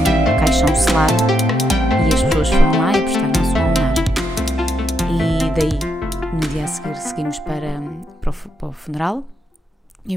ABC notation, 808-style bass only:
X:1
M:4/4
L:1/16
Q:1/4=146
K:Flyd
V:1 name="808-style bass" clef=bass
A,,,2 A,, A,,,2 C,, A,,, A,,,3 A,,4 C,2 | A,,,2 A,, A,,,2 E, A,,, A,,, z8 | F,,,2 F,, F,,,2 A,,, F,,,4 C,,6 | F,,,2 C, F,,,2 A,,, F,,,2 z2 F,,,6 |
z16 | z16 |]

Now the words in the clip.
um caixão selado e as pessoas foram lá e prestaram a sua homenagem. E daí no dia a seguir seguimos para, para, o, para o funeral e